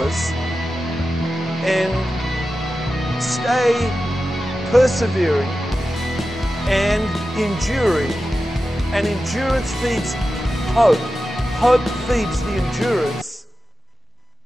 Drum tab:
HH |----------------|----------------|----------------|o-o-o-o-o-o-o-o-|
SD |----------------|----------------|----------------|----o-------o---|
BD |----------------|----------------|----------------|o-----o-o-o-----|

HH |o-o-o-o-o-o-o-o-|o-o-o-o-o-o-o-o-|o-o-o-o-o-o-o-o-|
SD |----oo------o---|----o--o----o---|----oo------o---|
BD |o-----o-o-o-----|o-----o-o-o-----|o-----o-o-o-----|